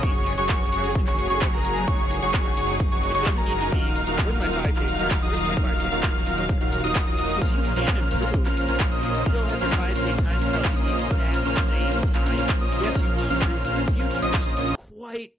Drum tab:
HH |xxoxxxoxxxoxxxox|xxoxxxoxxxoxxxox|xxoxxxoxxxoxxxox|xxoxxxoxxxoxxxox|
SH |xxxxxxxxxxxxxxxx|xxxxxxxxxxxxxxxx|xxxxxxxxxxxxxxxx|xxxxxxxxxxxxxxxx|
CP |----x----x--x---|----x-------x---|----x----x--x---|----x-------x---|
BD |o---o---o---o---|o---o---o---o---|o---o---o---o---|o---o---o---o---|

HH |xxoxxxoxxxoxxxox|xxoxxxoxxxoxxxox|xxoxxxoxxxoxxxox|xxoxxxoxxxoxxxox|
SH |xxxxxxxxxxxxxxxx|xxxxxxxxxxxxxxxx|xxxxxxxxxxxxxxxx|xxxxxxxxxxxxxxxx|
CP |----x----x--x---|----x-------x---|----x----x--x---|----x-------x---|
BD |o---o---o---o---|o---o---o---o---|o---o---o---o---|o---o---o---o---|